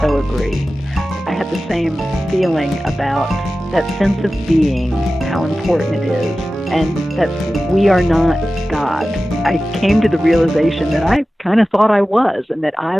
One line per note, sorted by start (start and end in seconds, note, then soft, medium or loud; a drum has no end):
0.00 0.47 F#1 medium
0.08 1.21 G#3 medium
0.08 1.22 A#3 medium
0.08 1.22 D#4 medium
0.08 0.50 C5 medium
0.08 0.50 C6 medium
0.08 high conga soft
0.08 long guiro medium
0.08 claves medium
0.24 high conga soft
0.38 high conga medium
0.38 short guiro medium
0.52 0.93 C#2 medium
0.52 high conga soft
0.52 low conga medium
0.52 short guiro medium
0.52 claves medium
0.67 high conga soft
0.67 low conga medium
0.67 long guiro medium
0.82 high conga soft
0.96 1.64 E2 medium
0.96 1.11 C#5 medium
0.96 1.11 G#5 medium
0.96 1.11 A#5 medium
0.96 1.11 C#6 loud
0.96 high conga medium
0.96 short guiro medium
0.96 claves medium
1.11 1.25 C5 medium
1.11 1.25 C6 loud
1.11 high conga medium
1.11 short guiro medium
1.26 1.67 G3 medium
1.26 1.68 A#3 medium
1.26 1.68 D4 medium
1.26 1.67 A#4 medium
1.26 1.67 E5 medium
1.26 1.67 G5 medium
1.26 1.67 A#5 medium
1.26 high conga soft
1.26 long guiro medium
1.40 high conga soft
1.55 high conga medium
1.55 short guiro medium
1.55 claves medium
1.69 1.97 A1 medium
1.69 high conga soft
1.69 short guiro medium
1.83 2.25 G3 medium
1.83 2.26 C#4 medium
1.83 2.26 E4 medium
1.83 high conga soft
1.83 long guiro medium
1.99 2.13 C#2 medium
1.99 2.13 A4 medium
1.99 2.12 C#5 medium
1.99 2.12 E5 medium
1.99 2.13 A5 medium
1.99 high conga soft
1.99 claves medium
2.13 2.81 D2 medium
2.13 2.54 G4 medium
2.13 2.41 C#5 medium
2.13 2.55 E5 medium
2.13 2.54 G5 medium
2.13 high conga medium
2.13 short guiro medium
2.28 high conga medium
2.28 short guiro medium
2.42 2.62 F3 medium
2.42 2.62 C4 soft
2.42 2.62 E4 medium
2.42 high conga soft
2.42 long guiro medium
2.42 claves medium
2.57 2.98 F4 medium
2.57 2.99 C5 medium
2.57 2.98 D5 medium
2.57 2.98 F5 medium
2.57 high conga soft
2.72 high conga medium
2.72 short guiro medium
2.87 3.27 A1 medium
2.87 high conga soft
2.87 low conga medium
2.87 short guiro medium
2.87 claves medium
3.01 high conga soft
3.01 long guiro medium
3.16 3.30 D5 medium
3.16 3.29 F5 medium
3.16 3.30 A5 medium
3.16 3.30 D6 loud
3.16 high conga soft
3.30 3.98 G1 medium
3.30 3.71 C5 medium
3.30 3.71 F5 medium
3.30 3.72 A5 medium
3.30 3.71 C6 medium
3.30 high conga medium
3.30 short guiro medium
3.30 claves medium
3.45 high conga medium
3.45 short guiro medium
3.59 4.15 G3 medium
3.59 4.15 A#3 soft
3.59 4.16 F4 medium
3.59 high conga soft
3.59 long guiro medium
3.75 4.16 A#4 medium
3.75 4.16 F5 medium
3.75 4.16 G5 medium
3.75 4.15 A#5 loud
3.75 high conga soft
3.89 high conga medium
3.89 short guiro medium
3.89 claves medium
4.04 4.31 C2 medium
4.04 high conga soft
4.04 short guiro medium
4.18 4.60 A3 medium
4.18 4.60 A#3 medium
4.18 4.60 D4 medium
4.18 4.60 E4 medium
4.18 high conga soft
4.18 long guiro medium
4.33 4.47 A#1 medium
4.33 high conga soft
4.33 claves medium
4.48 5.15 C2 loud
4.48 high conga medium
4.48 short guiro medium
4.62 high conga medium
4.62 short guiro medium
4.77 high conga soft
4.77 long guiro medium
4.77 claves medium
4.91 5.15 E3 medium
4.91 5.15 E4 medium
4.91 5.16 G4 medium
4.91 5.06 F5 medium
4.91 high conga soft
5.06 5.21 E5 medium
5.06 high conga medium
5.06 short guiro medium
5.20 5.62 G2 medium
5.20 5.44 C3 medium
5.20 5.45 C4 medium
5.20 5.45 C5 medium
5.20 5.35 C#5 medium
5.20 high conga soft
5.20 low conga medium
5.20 short guiro medium
5.20 claves medium
5.35 5.50 D5 medium
5.35 high conga soft
5.35 low conga medium
5.35 long guiro medium
5.50 5.74 E3 medium
5.50 5.74 E4 medium
5.50 5.74 G4 medium
5.50 5.65 G4 medium
5.50 high conga soft
5.64 6.32 A2 medium
5.64 5.79 B4 medium
5.64 high conga medium
5.64 short guiro medium
5.64 claves medium
5.79 5.91 C#3 medium
5.79 5.91 C#4 medium
5.79 5.91 C#5 medium
5.79 5.94 D5 medium
5.79 high conga medium
5.79 short guiro medium
5.94 6.06 C#3 medium
5.94 6.06 C#4 medium
5.94 6.06 C#5 medium
5.94 6.49 C#5 medium
5.94 high conga soft
5.94 long guiro medium
6.08 6.32 F3 medium
6.08 6.32 F4 medium
6.08 6.33 G4 medium
6.08 high conga soft
6.23 high conga medium
6.23 short guiro medium
6.23 claves medium
6.38 6.78 F2 medium
6.38 6.50 F3 medium
6.38 6.50 F4 medium
6.38 6.50 G4 medium
6.38 high conga soft
6.38 short guiro medium
6.52 6.64 C#3 medium
6.52 6.64 C#4 medium
6.52 6.64 C#5 medium
6.52 high conga soft
6.52 long guiro medium
6.67 6.91 F3 medium
6.67 6.91 F4 medium
6.67 6.91 G4 medium
6.67 high conga soft
6.67 claves medium
6.81 7.49 D2 medium
6.81 high conga medium
6.81 short guiro medium
6.96 7.20 D3 medium
6.96 7.20 D4 medium
6.96 7.20 D5 medium
6.96 high conga medium
6.96 short guiro medium
7.11 7.25 C5 medium
7.11 high conga soft
7.11 long guiro medium
7.11 claves medium
7.25 7.49 F3 medium
7.25 7.50 F4 medium
7.25 7.50 A4 medium
7.25 7.53 D5 medium
7.25 high conga soft
7.40 high conga medium
7.40 short guiro medium
7.54 7.95 A1 medium
7.54 7.78 D3 medium
7.54 7.79 D4 medium
7.54 7.79 D5 medium
7.54 7.96 F5 medium
7.54 high conga soft
7.54 low conga medium
7.54 short guiro medium
7.54 claves medium
7.69 high conga soft
7.69 low conga medium
7.69 long guiro medium
7.83 8.08 F3 medium
7.83 8.08 F4 medium
7.83 8.08 A4 medium
7.83 high conga soft
7.98 8.66 F1 medium
7.98 8.13 D5 medium
7.98 high conga medium
7.98 short guiro medium
7.98 claves medium
8.13 8.25 D#3 medium
8.13 8.25 D#4 medium
8.13 8.25 D#5 medium
8.13 8.54 F5 loud
8.13 high conga medium
8.13 short guiro medium
8.27 8.40 D#3 medium
8.27 8.40 D#4 medium
8.27 8.40 D#5 medium
8.27 high conga soft
8.27 long guiro medium
8.42 8.66 A3 medium
8.42 8.66 A4 medium
8.42 8.67 C5 medium
8.42 high conga soft
8.57 high conga medium
8.57 short guiro medium
8.57 claves medium
8.71 9.13 F2 medium
8.71 8.84 A3 medium
8.71 8.84 A4 medium
8.71 8.84 C5 medium
8.71 high conga soft
8.71 short guiro medium
8.86 8.98 D#3 medium
8.86 8.99 D#4 medium
8.86 9.01 D5 medium
8.86 8.99 D#5 medium
8.86 high conga soft
8.86 long guiro medium
9.01 9.25 A3 medium
9.01 9.25 A4 medium
9.01 9.25 C5 medium
9.01 9.29 D#5 medium
9.01 high conga soft
9.01 claves medium
9.16 9.83 A#1 medium
9.16 high conga medium
9.16 short guiro medium
9.31 9.55 D3 medium
9.31 9.55 D4 medium
9.31 9.55 D5 medium
9.31 9.72 F5 loud
9.31 high conga medium
9.31 short guiro medium
9.45 high conga soft
9.45 long guiro medium
9.45 claves medium
9.60 9.84 F3 medium
9.60 9.84 F4 medium
9.60 9.84 G4 medium
9.60 high conga soft
9.75 9.89 D5 medium
9.75 high conga medium
9.75 short guiro medium
9.89 10.30 F2 medium
9.89 10.13 D3 medium
9.89 10.13 D4 medium
9.89 10.14 D5 medium
9.89 10.30 F5 medium
9.89 high conga soft
9.89 low conga medium
9.89 short guiro medium
9.89 claves medium
10.04 high conga soft
10.04 low conga medium
10.04 long guiro medium
10.18 10.42 F3 medium
10.18 10.42 F4 medium
10.18 10.43 G4 medium
10.18 high conga soft
10.33 11.01 D2 loud
10.33 high conga medium
10.33 short guiro medium
10.33 claves medium
10.48 10.60 D3 medium
10.48 10.60 D4 medium
10.48 10.60 D5 medium
10.48 high conga medium
10.48 short guiro medium
10.62 10.74 D3 medium
10.62 10.74 D4 medium
10.62 10.75 D5 medium
10.62 10.77 D5 medium
10.62 high conga soft
10.62 long guiro medium
10.77 11.01 F3 medium
10.77 11.01 F4 medium
10.77 11.01 A4 medium
10.77 11.05 E5 medium
10.77 high conga soft
10.92 high conga medium
10.92 short guiro medium
10.92 claves medium
11.06 11.16 G1 medium
11.06 11.16 F3 medium
11.06 11.16 F4 medium
11.06 11.16 G4 medium
11.06 11.16 G5 loud
11.06 high conga soft
11.06 short guiro medium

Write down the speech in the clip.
so agree. I had the same feeling about that sense of being, how important it is. And that's, we are not God. I came to the realization that I kind of thought I was and that I